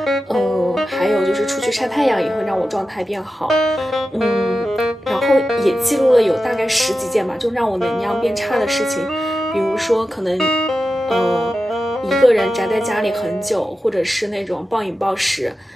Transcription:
tenor saxophone
0.06 C#4
0.34 B3
0.77 D#4
0.92 C#4
1.62 B3
1.77 A3
3.50 D#4
3.77 C4
3.92 C4
4.21 A#3
4.65 G#3
4.78 A#3
5.06 C4
5.22 C#4
5.49 A#3
5.94 A#3
6.09 A3
6.80 C4
7.81 A#3
8.09 A#3
8.23 G#3
8.52 C4
8.67 C#4
9.09 D#4
9.52 E4
10.40 D#4
10.68 C4
11.11 A#3
11.54 G#3
11.70 A#3
11.96 C4
12.11 C#4
12.38 A#3
12.81 A#3
12.97 G#3

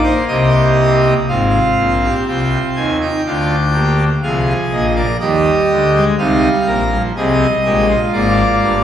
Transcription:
pipe organ
Already playing: A#3 D#4
0.03 C5
0.28 C2 C3 G4 D#5
1.28 G#1 G#2 C4 F4 F5
1.78 A#1 A#2
2.03 G4
2.28 C2 C3 F4 G5
2.76 D#2 D#3 G#5
3.01 D#4 G5
3.26 D2 D3 D4 F4
3.73 A#3 G4
4.22 C2 C3 F3 G#4 F5
4.72 A#1 A#2 D#5
4.96 A#4 D5
5.20 D#2 D#3 G3 G4 D#5
5.70 D2 D3
5.94 G#3
6.18 C2 C3 G3 D#4 F5
6.67 A#1 A#2 A#4
6.91 F3
7.16 C2 C3 G3 G#4 D#5
7.64 A#1 A#2 G#3 G4
7.88 F4
8.13 G#1 G#2 A#3 D5
8.60 G1 G2

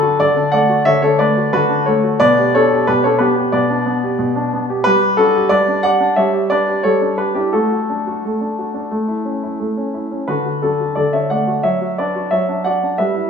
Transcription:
grand piano
Already playing: D3 D4 F#4 A4 B4
0.02 F#4
0.20 D3 A4 D5
0.37 D4
0.52 A3 D5 F#5
0.69 F#4
0.85 D3 C#5 E5
1.02 D4 A4 C#5
1.19 A3 B4 D5
1.37 F#4
1.53 D3 F#4 B4
1.69 D4
1.86 A3 A4 C#5
2.03 F#4
2.20 B2 B4 D5
2.38 G4
2.55 D4 A4 C#5
2.72 G4
2.87 B2 G4 B4
3.04 D4 A4 C#5
3.19 B3 G4 B4
3.38 G4
3.52 B2 B4 D5
3.70 D4
3.86 B3
4.04 G4
4.19 B2
4.36 D4
4.53 B3
4.70 G4
4.84 G3 G4 B4
5.02 G4
5.17 D4 F#4 A4
5.35 G4
5.49 G3 B4 D5
5.68 D4
5.83 G4 D5 F#5
6.00 D4
6.16 G3 C#5 E5
6.33 G4
6.50 D4 B4 D5
6.68 G4
6.83 G3 A4 C#5
7.01 D4
7.18 G4 B4
7.35 D4 E4 G4
7.53 A3 F#4 A4
7.72 F#4
7.90 D4
8.07 F#4
8.25 A3
8.41 D4
8.58 F#4
8.74 D4
8.91 A3
9.08 E4
9.25 C#4
9.43 E4
9.60 A3
9.77 C#4
9.94 E4
10.11 C#4
10.28 D3 F#4 B4
10.46 F#4
10.62 D4 F#4 A4
10.81 F#4
10.95 D3 A4 D5
11.13 D4 C#5 E5
11.30 A3 D5 F#5
11.47 F#4
11.63 F#3 C#5 E5
11.81 F#4
11.98 D4 B4 D5
12.16 F#4
12.31 F#3 C#5 E5
12.49 D4
12.64 F#4 D5 F#5
12.83 D4
12.98 G3 B4 E5
13.14 E4

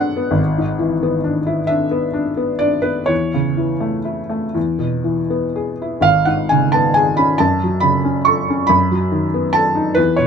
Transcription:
felt piano
Already playing: A1 F#3 B3 D4 F#4 A4 B4 C#5 F#5
0.16 B3
0.31 G#1
0.58 G#2
0.79 E3
1.03 B3
1.24 D4
1.46 E4
1.67 D4 E5
1.91 B3
2.13 D4
2.37 B3
2.59 D4 D5
2.82 B3 B4
3.06 E2 C#5
3.34 C#3
3.57 E3
3.80 A3
4.05 E4
4.30 A3
4.54 E2
4.79 B2
5.04 E3
5.30 B3
5.56 G#4
5.82 E4
6.01 G#1 F5
6.25 G#2 F#5
6.49 C#3 G#5
6.72 B3 A5
6.94 G#4 G#5
7.17 C#4 B5
7.38 F#2 A5
7.63 F#3
7.80 C#3 B5
8.05 C#4
8.25 A4 C#6
8.50 C#4
8.67 F#2 B5
8.91 F#3
9.12 D#3
9.34 B3
9.53 A4 A5
9.75 D#4
9.95 E2 B4
10.16 B2 C#5

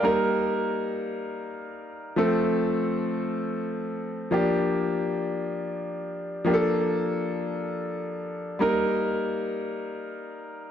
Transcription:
grand piano
Already playing: D5
0.02 G3 A#3 D#4 A#4
2.16 F3 A3 C4 A4
4.31 F3 A#3 D4 G4
6.45 F3 A#3 D4 G4
6.54 A4
8.59 G3 A#3 D#4 A#4

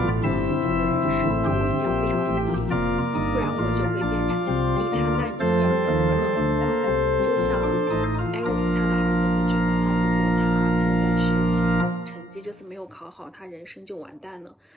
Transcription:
pipe organ
0.03 A1 A2
0.23 G1 G2 C4 E4 E5
0.64 F1 F2
1.04 G1 G2
1.25 A1 A2
1.45 G1 G2 G4
1.86 A#1 A#2
2.28 A1 A2
2.49 A#1 A#2
2.71 F1 F2 A#3 F4 D5
3.15 G1 G2 D#4
3.58 A1 A2 F4
4.01 A#1 A#2 D4 D5
4.47 C2 C3 C4
4.93 D2 D3 A#3
5.40 F2 F3 A3 A4 C5
5.63 G3
5.88 D#2 D#3 F3
6.12 G3
6.37 D2 D3 A3
6.61 A#3
6.86 C2 C3 C4
7.38 A#1 A#2
7.63 D4
7.90 A1 A2 D#4
8.19 F4
8.45 A#1 A#2 F3 A#3 D4 F4 A#4

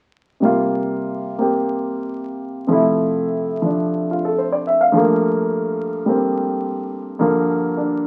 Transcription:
upright piano
0.40 C3 G3 A#3
0.45 F4
1.38 A#3 C4 G4
2.67 C3 F3 A3
2.72 E4
3.62 F3 D4
4.11 F4
4.25 A4
4.38 C5
4.52 D5
4.67 E5
4.81 F5
4.92 G2 F3 A3
4.97 A#3
6.06 G3 A#3 C4
7.19 G2 D3 F3 A#3
7.77 D4

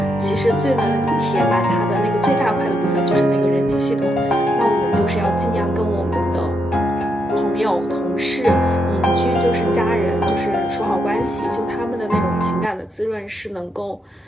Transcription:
felt piano
Already playing: G2 D3 D5 G5 A#5
0.22 G3
0.50 D3 F5
0.78 A#3 G5
1.07 D3 A#5
1.35 G#5
1.39 A#2 C#5 F5
1.51 C6
1.64 A#5
1.69 F3
1.95 G#3 G#5
2.24 F3 C#5 G5
2.55 C#4
2.84 F3
2.97 F5
3.11 C#3 G#4 D#5
3.42 G#3
3.72 C#4
4.02 G#3 C#5
4.16 F5
4.31 F4 G5
4.47 G#5
4.61 G#3 A#5
4.93 F1 F2 G#4 F5
5.24 C5 G#5
5.55 G#3 C4 F4
6.12 G#3 C4 F4 A#5
6.72 C#2 F5 G#5
7.01 G#5
7.29 G#3 C#4 F4 G#4 F5
7.89 G#3 C#4 F4
8.44 F1 F2 C5 G#5
9.04 G#3 C4 F4 G5
9.35 F5
9.66 G#3 C4 F4
10.22 C#5 G5
10.27 C#2
10.54 F5
10.83 G#3 C#4 F4 G#5
11.14 A#5
11.39 A#5
11.44 G#3 C#4 G#5
11.49 F4
12.10 F1 F2 G#5 C6
12.41 C6

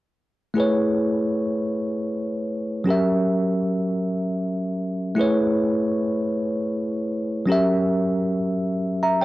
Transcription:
tine electric piano
0.54 A3 E4 G#4
0.58 B4 C#5
2.84 F#3 C#4 G4
2.89 A#4 E5
5.15 A3 E4 G#4
5.20 B4 C#5
7.46 F#3 C#4 G4
7.50 A#4 E5
9.03 E5 A#5

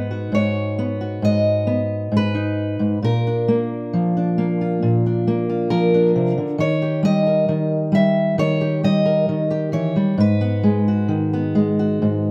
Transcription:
steel-string acoustic guitar
Already playing: G#2 B3 D#4 B4
0.11 F#4
0.32 G#2 C#5
0.79 B3
1.01 F#4
1.22 G#2 D#5
1.67 B3
2.12 G#2
2.17 B4
2.35 D#4
2.79 G#2
3.02 A#2 A#4
3.27 D4
3.48 A#3
3.93 F3
4.17 D4
4.38 A#3
4.61 F4
4.82 A#2
5.06 D4
5.27 A#3
5.49 F4
5.70 F3 A#4
5.94 D4
6.15 C3
6.38 D3
6.58 D#3 C#5
6.82 G4
7.03 G3 D#5
7.27 A#4
7.49 D#3
7.92 G3 E5
8.38 D#3 C#5
8.61 G4
8.83 G3 D#5
9.05 A#4
9.29 D#3
9.51 G4
9.72 E3 C#5
9.96 G3
10.18 G#2 B4
10.41 B3
10.63 G#3
10.88 F#4
11.08 D#3
11.33 B3
11.55 G#3
11.79 F#4
12.02 G#2

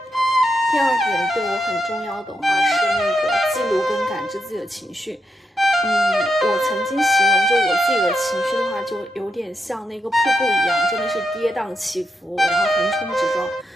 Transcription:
erhu
0.14 C6
0.43 A#5
1.01 G5
1.29 F5
2.44 G5
2.72 F5
3.00 D#5
3.29 F5 G5
3.36 F5
3.43 D#5
3.56 C5
5.58 G5
5.74 F5
5.86 F5
6.14 D#5
6.20 F5
6.26 D#5
6.42 C5
6.98 G5
7.56 F5
8.13 C5
10.13 A#5
10.27 G5
10.41 G5
10.69 F5
10.93 F5
10.98 D#5
12.38 G5
12.50 F5
12.66 D#5
12.93 G5
13.10 C5

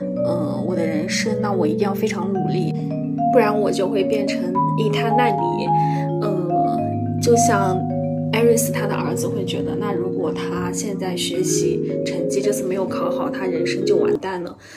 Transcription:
marimba
Already playing: F#3 C#5
0.03 B3
0.16 B2 D5
0.31 G3
0.45 A3
0.58 G3
0.70 F#3 C#5
0.84 G3
0.97 A3
1.12 G3
1.26 B2 B4
1.40 A3
1.53 G3 A4
1.66 A3
1.80 G3 G4
1.95 G3
2.09 A3
2.22 G3
2.35 D#3 F#5
2.49 A#3
2.63 A#4
2.78 C#4
2.91 B3 D#5
3.04 C#4
3.18 A#3 F5
3.31 C#4
3.44 A#3 D#5
3.57 C#4
3.71 A#4
3.86 C#4
4.00 B3 C#5
4.13 C#4
4.28 A#3 D#5
4.41 C#4
4.55 D#3 B5
4.68 G#3
4.82 G#4
4.96 F5
5.10 D#5 G#5
5.23 F5
5.38 F4 A#5
5.52 G#3
5.66 D#3 G#5
5.81 C#4
5.95 C#5
6.09 F4
6.24 D#4 D#5
6.37 F4
6.50 C#4 F5
6.65 A#3
6.78 G#2 D#5
6.92 B3
7.06 D#3
7.19 B3
7.33 A#3 F5
7.48 D#3
7.61 F#4 F#5
7.76 B3
7.90 D#3 C#5
8.04 B3
8.18 D#3
8.33 B3 D#5
8.47 A#3 C#5
8.62 D#3
8.75 F#4 B4
8.91 B3
9.04 A#2 A#4
9.12 A#4
9.18 C#4 A#4
9.27 A#4
9.32 F3 A#4
9.42 A#4
9.47 C#4 A#4
9.58 A#4
9.62 B3 A#4
9.73 F3 A#4
9.82 A#4
9.89 F4 A#4
9.97 A#4
10.05 C#4 A#4
10.13 A#4
10.19 F3 A#4
10.28 A#4
10.33 C#4 A#4
10.43 A#4
10.47 F3 A#4
10.57 A#4
10.61 C#4 A#4
10.77 B3
10.91 F3
11.06 F4
11.21 C#4
11.34 D#3 D#4 F#4
11.47 F4 F#4 G#4
11.62 A#3 F#4 A#4
11.75 C4
11.89 F#4 A#4 C#5
12.03 C4
12.17 C#4 G#4 C5
12.30 C4
12.43 A#3 C5 D#5
12.58 F#4
12.73 A#3
12.87 C4 A#4 C#5
13.01 F#4 C5
13.14 C4
13.28 C#4
13.42 C4 F#4 A#4
13.55 C#3 F4 A#4
13.68 D#4
13.81 G#3 F4 G#4
13.90 F4 G#4
13.95 A#3 F4 G#4
14.05 F4 G#4
14.10 D#4 G#4

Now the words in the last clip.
嗯，我的人生，那我一定要非常努力，不然我就会变成一滩烂泥。呃，就像艾瑞斯他的儿子会觉得，那如果他现在学习成绩这次没有考好，他人生就完蛋了。